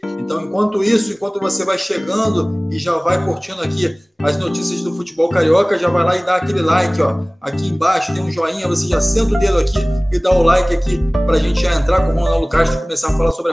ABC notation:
X:1
M:4/4
L:1/16
Q:1/4=108
K:Gm
V:1 name="Synth pluck"
z16 | z16 | z16 | z16 |
d z2 f2 z e2 z4 c3 z | d z2 c z2 d z d z2 c z4 |]
V:2 name="Tine electric piano"
[G,DFB]4 z2 [G,CEB]2 z2 [G,CEB]2 z2 [G,CEB]2 | [G,,F,B,DA]4 z2 [G,,E,B,DG]2 z2 [G,,E,B,DG]2 z2 [G,,E,B,DG]2 | [F,B,DG]4 z2 [G,,E,B,CG]2 z2 [G,,E,B,CG]2 z2 [G,,E,B,CG]2 | [G,,F,B,DA]4 z2 [G,,E,B,DG]2 z2 [G,,E,B,DG]2 z2 [G,,E,B,DG]2 |
[F,B,DG]4 z2 [E,B,CG]2 z2 [E,B,CG]2 z2 [E,B,CG]2 | [F,B,DA]4 z2 [E,B,DG]2 z2 [E,B,DG]2 z2 [E,B,DG]2 |]
V:3 name="Sub bass" clef=bass
z16 | z16 | z16 | z16 |
G,,,6 G,,,4 E,,,3 F,,,2 F,,, | G,,,6 G,,,4 D,,,2 z2 F,,,2 |]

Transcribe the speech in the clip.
Então, enquanto isso, enquanto você vai chegando e já vai curtindo aqui as notícias do futebol carioca, já vai lá e dá aquele like, ó. Aqui embaixo tem um joinha, você já senta o dedo aqui e dá o like aqui para a gente já entrar com o Ronaldo Castro e começar a falar sobre